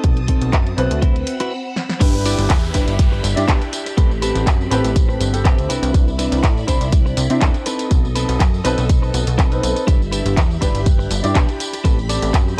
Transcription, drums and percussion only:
0.04 kick, closed hi-hat
0.17 closed hi-hat
0.28 kick, open hi-hat
0.42 closed hi-hat
0.53 kick, clap, closed hi-hat
0.67 closed hi-hat
0.78 clap, open hi-hat
0.91 closed hi-hat
1.02 kick, closed hi-hat
1.16 closed hi-hat
1.27 open hi-hat
1.40 closed hi-hat
1.76 snare
1.89 snare
2.01 kick, closed hi-hat, crash, tambourine
2.15 tambourine
2.25 open hi-hat, tambourine
2.39 closed hi-hat, tambourine
2.50 kick, clap, closed hi-hat, tambourine
2.64 tambourine
2.74 kick, open hi-hat, tambourine
2.88 closed hi-hat, tambourine
2.99 kick, closed hi-hat, tambourine
3.13 tambourine
3.24 open hi-hat, tambourine
3.37 closed hi-hat, tambourine
3.48 kick, clap, closed hi-hat, tambourine
3.62 closed hi-hat, tambourine
3.73 open hi-hat, tambourine
3.86 closed hi-hat, tambourine
3.98 kick, closed hi-hat, tambourine
4.11 tambourine
4.22 open hi-hat, tambourine
4.35 closed hi-hat, tambourine
4.47 kick, clap, closed hi-hat, tambourine
4.61 tambourine
4.71 clap, open hi-hat, tambourine
4.84 closed hi-hat, tambourine
4.96 kick, closed hi-hat, tambourine
5.10 tambourine
5.21 open hi-hat, tambourine
5.34 closed hi-hat, tambourine
5.45 kick, clap, closed hi-hat, tambourine
5.58 closed hi-hat, tambourine
5.70 open hi-hat, tambourine
5.83 closed hi-hat, tambourine
5.94 kick, closed hi-hat, tambourine
6.08 tambourine
6.19 open hi-hat, tambourine
6.32 closed hi-hat, tambourine
6.43 kick, clap, closed hi-hat, tambourine
6.57 tambourine
6.68 kick, open hi-hat, tambourine
6.81 closed hi-hat, tambourine
6.92 kick, closed hi-hat, tambourine
7.07 tambourine
7.17 open hi-hat, tambourine
7.30 closed hi-hat, tambourine
7.41 kick, clap, closed hi-hat, tambourine
7.54 closed hi-hat, tambourine
7.66 open hi-hat, tambourine
7.79 closed hi-hat, tambourine
7.91 kick, closed hi-hat, tambourine
8.05 tambourine
8.16 open hi-hat, tambourine
8.29 closed hi-hat, tambourine
8.40 kick, clap, closed hi-hat, tambourine
8.54 tambourine
8.65 clap, open hi-hat, tambourine
8.78 closed hi-hat, tambourine
8.89 kick, closed hi-hat, tambourine
9.03 tambourine
9.14 open hi-hat, tambourine
9.27 closed hi-hat, tambourine
9.39 kick, clap, closed hi-hat, tambourine
9.52 closed hi-hat, tambourine
9.63 open hi-hat, tambourine
9.76 closed hi-hat, tambourine
9.88 kick, closed hi-hat, tambourine
10.02 tambourine
10.12 open hi-hat, tambourine
10.26 closed hi-hat, tambourine
10.37 kick, clap, closed hi-hat, tambourine
10.51 tambourine
10.62 kick, open hi-hat, tambourine
10.75 closed hi-hat, tambourine
10.86 kick, closed hi-hat, tambourine
11.00 tambourine
11.11 open hi-hat, tambourine
11.24 closed hi-hat, tambourine
11.35 kick, clap, closed hi-hat, tambourine
11.49 closed hi-hat, tambourine
11.60 open hi-hat, tambourine
11.73 closed hi-hat, tambourine
11.85 kick, closed hi-hat, tambourine
11.99 tambourine
12.09 open hi-hat, tambourine
12.22 closed hi-hat, tambourine
12.34 kick, clap, closed hi-hat, tambourine
12.48 tambourine

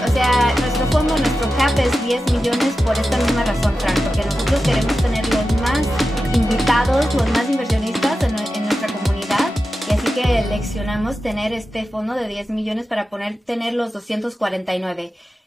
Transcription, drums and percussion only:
0.07 kick, closed hi-hat, tambourine
0.15 closed hi-hat
0.24 closed hi-hat, tambourine
0.32 closed hi-hat, tambourine
0.41 closed hi-hat
0.49 snare, closed hi-hat
0.58 snare, closed hi-hat, tambourine
0.66 closed hi-hat
0.75 snare, closed hi-hat, tambourine
0.83 snare
0.92 kick, closed hi-hat, tambourine
1.00 closed hi-hat
1.09 snare, closed hi-hat, tambourine
1.17 snare, closed hi-hat, tambourine
1.26 snare, closed hi-hat, tambourine
1.34 snare
1.43 closed hi-hat, tambourine
1.51 snare, closed hi-hat
1.60 closed hi-hat, tambourine
1.68 tambourine
1.76 kick, snare, closed hi-hat
1.85 snare, closed hi-hat
1.93 snare, closed hi-hat, tambourine
2.02 closed hi-hat
2.10 closed hi-hat, tambourine
2.27 kick, closed hi-hat, tambourine
2.36 snare
2.44 closed hi-hat, tambourine
2.53 snare, tambourine
2.61 snare, closed hi-hat, tambourine
2.70 snare, closed hi-hat
2.78 kick, closed hi-hat, tambourine
2.87 closed hi-hat
2.95 closed hi-hat, tambourine
3.04 closed hi-hat, tambourine
3.12 snare, closed hi-hat
3.21 snare, closed hi-hat
3.25 snare, closed hi-hat
3.29 snare, closed hi-hat, tambourine
3.38 closed hi-hat
3.46 snare, closed hi-hat, tambourine
3.54 snare
3.63 kick, closed hi-hat, tambourine
3.80 closed hi-hat, tambourine
3.88 snare, tambourine
3.97 snare, closed hi-hat, tambourine
4.05 snare, closed hi-hat
4.14 kick, closed hi-hat, tambourine
4.22 snare, closed hi-hat
4.31 closed hi-hat, tambourine
4.39 tambourine
4.48 kick, snare, closed hi-hat
4.56 snare, closed hi-hat
4.65 snare, closed hi-hat, mid tom, tambourine
4.73 snare, closed hi-hat
4.82 closed hi-hat, tambourine
4.90 snare, closed hi-hat
4.98 kick, closed hi-hat, tambourine
5.07 snare
5.15 closed hi-hat
5.24 snare, tambourine
5.32 snare, closed hi-hat, tambourine
5.41 snare, closed hi-hat
5.49 kick, closed hi-hat, tambourine
5.58 closed hi-hat
5.66 closed hi-hat, tambourine
5.75 closed hi-hat, tambourine
5.83 closed hi-hat
5.92 snare
6.00 snare, closed hi-hat, tambourine
6.09 closed hi-hat
6.17 snare, closed hi-hat
6.26 snare
6.34 kick, closed hi-hat, tambourine
6.43 closed hi-hat
6.51 snare, closed hi-hat
6.59 snare, closed hi-hat, tambourine
6.68 snare, closed hi-hat, tambourine
6.76 snare
6.85 kick, closed hi-hat, tambourine
6.93 snare, closed hi-hat
7.02 closed hi-hat, tambourine
7.10 tambourine
7.19 kick, snare, closed hi-hat
7.27 snare
7.36 snare, closed hi-hat, tambourine
7.44 closed hi-hat
7.53 closed hi-hat
7.70 kick, closed hi-hat, tambourine
7.78 snare
7.87 closed hi-hat
7.95 snare, tambourine
8.04 snare, closed hi-hat, tambourine
8.12 snare, closed hi-hat
8.21 kick, closed hi-hat, tambourine
8.29 closed hi-hat
8.38 closed hi-hat, tambourine
8.46 closed hi-hat, tambourine
8.54 closed hi-hat
8.63 snare
8.71 snare, closed hi-hat, tambourine
8.80 closed hi-hat
8.88 snare, closed hi-hat
8.97 snare
9.05 kick, closed hi-hat, tambourine
9.22 snare, closed hi-hat
9.31 snare, closed hi-hat, tambourine
9.39 snare, closed hi-hat, tambourine
9.48 snare, closed hi-hat
9.56 kick, closed hi-hat, tambourine
9.65 snare, closed hi-hat
9.73 snare, closed hi-hat, tambourine
9.82 snare, closed hi-hat, tambourine
9.90 kick, snare, closed hi-hat
9.99 snare
10.07 snare, closed hi-hat, tambourine
10.15 closed hi-hat
10.24 kick

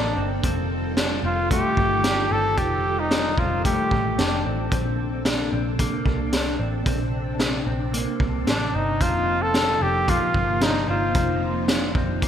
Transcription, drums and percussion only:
0.43 kick, closed hi-hat
0.97 snare, closed hi-hat
1.51 kick, closed hi-hat
1.77 kick
2.04 snare, closed hi-hat
2.57 kick, closed hi-hat
3.11 snare, closed hi-hat
3.38 kick
3.65 kick, closed hi-hat
3.91 kick
4.19 snare, closed hi-hat
4.72 kick, closed hi-hat
5.25 snare, closed hi-hat
5.79 kick, closed hi-hat
6.06 kick
6.33 snare, closed hi-hat
6.86 kick, closed hi-hat
7.40 snare, closed hi-hat
7.94 closed hi-hat
8.20 kick
8.47 snare, closed hi-hat
9.01 kick, closed hi-hat
9.54 snare, closed hi-hat
10.08 kick, closed hi-hat
10.34 kick
10.61 snare, closed hi-hat
11.15 kick, closed hi-hat
11.68 snare, closed hi-hat
11.95 kick
12.22 kick, closed hi-hat

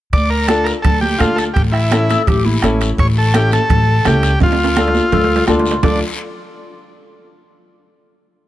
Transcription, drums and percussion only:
0.13 bombo low, high conga, high timbale, long guiro
0.48 bombo rim, high conga, high timbale, short guiro
0.66 high timbale, short guiro
0.85 bombo low, high conga, low conga, high timbale, long guiro
1.03 high conga
1.20 bombo low, bombo rim, high conga, high timbale, short guiro
1.38 high timbale, short guiro
1.56 bombo low, high conga, low conga, high timbale, long guiro
1.74 bombo rim
1.91 bombo rim, high conga, high timbale, short guiro
2.10 high conga, high timbale, short guiro
2.27 bombo low, high conga, low conga, high timbale, long guiro
2.45 high conga
2.62 bombo rim, high conga, high timbale, short guiro
2.81 high timbale, short guiro
2.98 bombo low, high conga, high timbale, long guiro
3.34 bombo rim, high conga, high timbale, short guiro
3.52 high conga, high timbale, short guiro
3.69 bombo low, high conga, low conga, high timbale, long guiro
4.05 bombo rim, high conga, high timbale, short guiro
4.23 high timbale, short guiro
4.40 bombo low, high conga, low conga, high timbale, long guiro
4.52 high timbale
4.64 high timbale
4.76 bombo rim, high conga, short guiro
4.88 low timbale
4.95 high conga, short guiro
5.12 bombo low, high conga, low conga, low timbale, long guiro
5.24 low timbale
5.36 low timbale
5.48 bombo rim, high conga, short guiro
5.59 low timbale
5.66 short guiro
5.71 low timbale
5.83 bombo low, low conga, low timbale, long guiro

